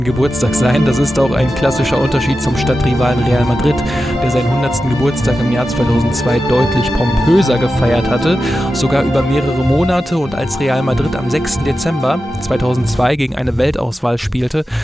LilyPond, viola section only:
\new Staff \with { instrumentName = "Viola section" } { \time 6/8 \key g \dorian \tempo 4. = 47 << { f'4. e'4. | g'8 f'8 f'2 | d'4. d'4. | e'4. f'4~ f'16 r16 |
f'2. | } \\ { a4. c'8 d'8 a8 | bes4. c'4. | bes4. a'8 g8 bes8 | c'8 a8 bes8 c'4~ c'16 r16 |
bes2. | } >> }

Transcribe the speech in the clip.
Geburtstag sein. Das ist auch ein klassischer Unterschied zum Stadtrivalen Real Madrid, der seinen 100. Geburtstag im Jahr 2002 deutlich pompöser gefeiert hatte, sogar über mehrere Monate und als Real Madrid am 6. Dezember 2002 gegen eine Weltauswahl spielte,